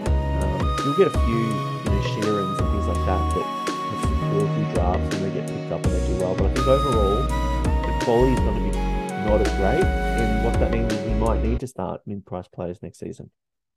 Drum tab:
CC |----------------|----------------|x---------------|----------------|
HH |x-x-x-x-x-x-x-x-|x-x-x-x-x-x-x-x-|x-x-x-x-x-x-x-x-|x-x-x-x-x-x-x-x-|
SD |---ro------ro---|----o------ro---|---ro------ro---|---ro------ro---|
BD |o--o--o---o---o-|------o---o-----|o--o--o---o---o-|------o---o-----|